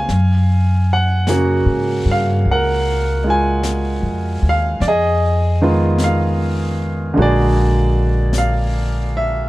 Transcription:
Already playing: C#3 A3 B3 F4 F5 G#5
0.09 F#2, brush sweep, snare
0.93 F#5
1.27 C#3 A#3 F#4 G#4, brush sweep, snare, hi-hat pedal
1.66 G#2
2.05 G2
2.11 F5
2.45 C#2, brush sweep
2.51 A#4 F#5
3.24 G#3 F4
3.30 G#5
3.63 brush sweep, snare, hi-hat pedal
4.02 F2
4.42 D#2
4.49 F5
4.80 F2 D5, brush sweep, snare
4.88 G#4 D#5
5.62 D#3 G#3 B3 F4
5.98 brush sweep, snare, hi-hat pedal
6.04 F5
7.14 A#1 D3 G#3 A#3, brush sweep
7.19 F#4 G#4 D5
8.33 brush sweep, snare, hi-hat pedal
8.38 F5
9.17 E5

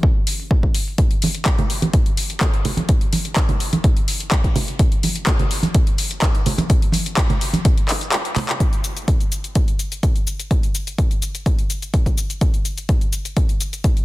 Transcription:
0.03 kick
0.27 open hi-hat, maracas
0.39 maracas
0.51 kick
0.63 kick
0.74 open hi-hat, maracas
0.87 maracas
0.98 kick, closed hi-hat
1.11 closed hi-hat
1.22 open hi-hat, high conga, maracas
1.35 closed hi-hat, maracas
1.46 kick, clap, closed hi-hat
1.58 closed hi-hat, low conga
1.70 open hi-hat, maracas
1.82 closed hi-hat, high conga, maracas
1.94 kick, closed hi-hat
2.06 closed hi-hat
2.17 open hi-hat, maracas
2.30 closed hi-hat, maracas
2.41 kick, clap, closed hi-hat
2.54 closed hi-hat
2.65 open hi-hat, low conga, maracas
2.77 closed hi-hat, high conga, maracas
2.89 kick, closed hi-hat
3.01 closed hi-hat
3.13 open hi-hat, high conga, maracas
3.25 closed hi-hat, maracas
3.36 kick, clap, closed hi-hat
3.49 closed hi-hat, low conga
3.60 open hi-hat, maracas
3.73 closed hi-hat, high conga, maracas
3.84 kick, closed hi-hat
3.97 closed hi-hat
4.08 open hi-hat, maracas
4.20 closed hi-hat, maracas
4.32 kick, clap, closed hi-hat
4.44 kick, closed hi-hat
4.55 open hi-hat, low conga, maracas
4.68 closed hi-hat, maracas
4.79 kick, closed hi-hat
4.92 closed hi-hat
5.03 open hi-hat, high conga, maracas
5.16 closed hi-hat, maracas
5.27 kick, clap, closed hi-hat
5.39 closed hi-hat, low conga
5.51 open hi-hat, maracas
5.63 closed hi-hat, high conga, maracas
5.75 kick, closed hi-hat
5.87 closed hi-hat
5.98 open hi-hat, maracas
6.11 closed hi-hat, maracas
6.22 kick, clap, closed hi-hat
6.35 closed hi-hat
6.46 open hi-hat, low conga, maracas
6.58 closed hi-hat, high conga, maracas
6.69 kick, closed hi-hat, maracas
6.82 closed hi-hat
6.92 open hi-hat, high conga, maracas
7.06 closed hi-hat, maracas
7.17 kick, clap, closed hi-hat
7.30 closed hi-hat, low conga
7.41 open hi-hat, maracas
7.53 closed hi-hat, high conga, maracas
7.65 kick, closed hi-hat, maracas
7.78 closed hi-hat
7.89 clap, open hi-hat, maracas
8.01 closed hi-hat, maracas
8.12 clap, closed hi-hat, maracas
8.25 closed hi-hat
8.36 clap, open hi-hat, low conga, maracas
8.49 clap, closed hi-hat, maracas
8.60 kick, closed hi-hat, cabasa
8.73 closed hi-hat, cabasa
8.84 closed hi-hat, cabasa
8.97 closed hi-hat, cabasa
9.08 kick, closed hi-hat, cabasa
9.20 closed hi-hat, cabasa
9.32 closed hi-hat, cabasa
9.44 closed hi-hat, cabasa
9.55 kick, closed hi-hat, cabasa
9.68 closed hi-hat, cabasa
9.79 closed hi-hat, cabasa
9.92 closed hi-hat, cabasa
10.03 kick, closed hi-hat, cabasa
10.16 closed hi-hat, cabasa
10.27 closed hi-hat, cabasa
10.40 closed hi-hat, cabasa
10.51 kick, closed hi-hat, cabasa
10.63 closed hi-hat, cabasa
10.75 closed hi-hat, cabasa
10.87 closed hi-hat, cabasa
10.98 kick, closed hi-hat, cabasa
11.11 closed hi-hat, cabasa
11.22 closed hi-hat, cabasa
11.35 closed hi-hat, cabasa
11.46 kick, closed hi-hat, cabasa
11.59 closed hi-hat, cabasa
11.70 closed hi-hat, cabasa
11.82 closed hi-hat, cabasa
11.94 kick, closed hi-hat, cabasa
12.06 kick, closed hi-hat, cabasa
12.18 closed hi-hat, cabasa
12.30 closed hi-hat, cabasa
12.41 kick, closed hi-hat, cabasa
12.54 closed hi-hat, cabasa
12.65 closed hi-hat, cabasa
12.78 closed hi-hat, cabasa
12.89 kick, closed hi-hat, cabasa
13.01 closed hi-hat, cabasa
13.13 closed hi-hat, cabasa
13.25 closed hi-hat, cabasa
13.37 kick, closed hi-hat, cabasa
13.49 closed hi-hat, cabasa
13.61 closed hi-hat, cabasa
13.73 closed hi-hat, cabasa
13.84 kick, closed hi-hat, cabasa
13.97 closed hi-hat, cabasa

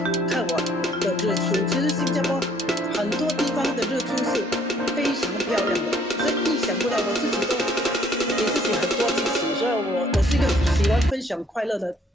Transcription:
Already playing: F3 C4 D4 E4 C5 E5, riser
0.06 G4
0.14 closed hi-hat
0.30 F3 D4 E4 C5, snare, closed hi-hat
0.49 closed hi-hat
0.57 F3 D4 E4 C5, snare
0.66 closed hi-hat
0.83 F3 D4 E4 C5, snare, closed hi-hat
0.93 F4
1.02 snare, closed hi-hat
1.19 closed hi-hat
1.26 F3 D4 E4 E5
1.37 closed hi-hat
1.54 A4, snare, closed hi-hat
1.71 F3 D4 E4 C5, snare, closed hi-hat
1.89 closed hi-hat
1.98 F3 D4 E4 C5
2.07 closed hi-hat
2.23 F3 D4 E4 C5, snare, closed hi-hat
2.42 snare, closed hi-hat
2.60 closed hi-hat
2.68 F3 D4 E4 E5, snare
2.77 closed hi-hat
2.95 A#3 D#4, snare, closed hi-hat
3.11 A#3 D4 D#4 C5, snare, closed hi-hat
3.30 closed hi-hat
3.38 A#3 D4 D#4 C5, snare
3.47 closed hi-hat
3.64 A#3 D4 D#4 C5, snare, closed hi-hat
3.82 snare, closed hi-hat
4.00 closed hi-hat
4.08 A#3 D4 D#4 D5
4.18 closed hi-hat
4.26 A#3 D4 D#4 C5
4.35 snare, closed hi-hat
4.51 A#3 D4 D#4 C5, snare, closed hi-hat
4.70 snare, closed hi-hat
4.78 A#3 D4 D#4 C5
4.88 snare, closed hi-hat
5.04 A#3 D4 D#4 C5, snare, closed hi-hat
5.23 snare, closed hi-hat
5.40 snare, closed hi-hat
5.47 A#3 D#4 D5 D#5
5.58 snare, closed hi-hat
5.67 F4
5.75 snare, closed hi-hat
5.92 A#3 D4 D#4 C5, snare, closed hi-hat
6.10 snare, closed hi-hat
6.19 A#3 D4 D#4 G4 C5
6.28 snare, closed hi-hat
6.37 F4
6.45 A#3 D4 D#4 C5, snare, closed hi-hat
6.63 C#4 G#4, snare, closed hi-hat
6.81 snare, closed hi-hat
6.88 A#3 C#4 G#4 D#5
6.98 snare, closed hi-hat
7.16 snare, closed hi-hat
7.32 A#3 C#4 G#4 C5, snare, closed hi-hat
7.42 snare
7.51 snare, closed hi-hat
7.59 A#3 C#4 G#4 C5, snare
7.68 snare, closed hi-hat
7.77 snare
7.85 A#3 C#4 G#4 C5, snare, closed hi-hat
7.95 snare
8.03 snare, closed hi-hat
8.12 snare
8.20 snare, closed hi-hat
8.28 A#3 C#4 G#4 D#5, snare
8.38 snare, closed hi-hat
8.47 snare
8.56 snare, closed hi-hat
8.65 snare
8.72 A#3 C#4 G#4 C5, snare, closed hi-hat
8.83 snare
8.91 snare, closed hi-hat
8.99 A#3 C#4 G#4 C5, snare
9.08 snare, closed hi-hat
9.18 snare
9.25 A#3 C#4 G#4 C5, snare, closed hi-hat
9.35 snare
10.13 D2 D3 F3 C4 D4 E4 C5, kick, closed hi-hat, ride, impact
10.31 closed hi-hat, ride
10.39 F3 D4 E4 C5, snare
10.49 snare, closed hi-hat, ride
10.58 snare
10.65 F3 D4 E4 C5, closed hi-hat, ride
10.75 ride
10.84 closed hi-hat, ride
11.01 closed hi-hat, ride

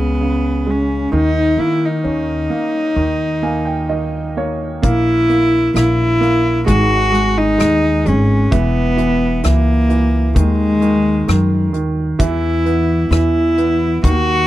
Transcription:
Already playing: C#2 C#3 G#3 B3
0.21 C#3
0.66 G#3
0.71 C#4
1.12 D#2 D#3 D#4
1.57 D#3 A#3 E4
1.85 D#4
2.04 D#2 C#4
2.50 A#3
2.96 D#2 D#3
3.42 A#3 G#5
3.65 G5
3.89 D#3 D#5
4.37 A#3 C#5
4.82 A#1 A#3 E4, kick, closed hi-hat
5.29 A#3, closed hi-hat
5.74 A#1 A#3 E4, cross-stick, closed hi-hat
6.21 A#3, closed hi-hat
6.66 G#1 G#3 F#4, kick, closed hi-hat
7.12 G#3, closed hi-hat
7.38 D#4
7.58 D#2 G#3, cross-stick, closed hi-hat
8.05 G#1 G#3 C#4, closed hi-hat
8.51 E1 E3 B3, kick, closed hi-hat
8.97 E3, closed hi-hat
9.43 C#2 E3 A#3, cross-stick, closed hi-hat
9.89 E3, closed hi-hat
10.35 D#2 D#3 G#3, kick, closed hi-hat
10.81 D#3, closed hi-hat
11.28 F#2 D#3, cross-stick, closed hi-hat
11.73 D#2 D#3, closed hi-hat
12.19 E2 E3 E4, kick, closed hi-hat
12.66 B3, closed hi-hat
13.11 E2 E3 E4, cross-stick, closed hi-hat
13.58 B3, closed hi-hat
14.04 D#2 D#3 F#4, kick, closed hi-hat

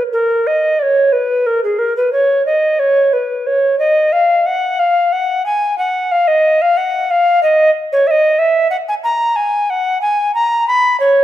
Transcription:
0.13 A#4
0.47 D#5
0.79 C#5 D5
1.13 B4
1.47 A#4
1.64 G#4
1.79 A#4
1.97 B4
2.13 C#5
2.46 D#5
2.79 C#5
3.13 B4
3.47 C#5
3.79 D#5
4.13 F5
4.46 F#5
4.79 F5
5.12 F#5
5.46 G#5
5.78 F#5
6.12 F5
6.28 D#5
6.62 F5
6.77 F#5
7.11 F5
7.43 D#5
7.93 C#5
8.07 D#5 E5
8.39 E5
8.71 F#5
8.89 G#5
9.04 A#5
9.36 G#5
9.70 F#5
10.02 G#5
10.35 A#5
10.68 B5
11.00 C#5

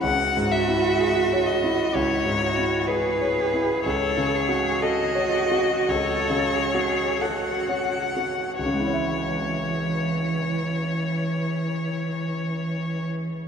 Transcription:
0.03 C#2 F#4 F#5
0.37 G#2
0.52 E5
0.68 E4
1.00 G#4
1.33 C#5
1.46 D#5
1.64 E4
1.94 C#2 E4 C#5
2.25 G#2
2.41 F#4
2.58 E4
2.87 G#4 B4
3.21 C#5
3.54 E4
3.84 C#2 A4 C#5
4.17 C#3
4.35 G#4
4.49 F#4
4.82 F#4 A4 D#5
5.15 C#5
5.52 F#4
5.88 C#2 A4 C#5
6.30 C#3
6.54 G#4
6.75 F#4
7.21 F#4 A4 F#5
7.69 C#5
8.17 F#4
8.59 C#2 E3 C#5
8.66 C#3
8.73 G#3
8.80 E4
8.87 C#5
8.94 E5

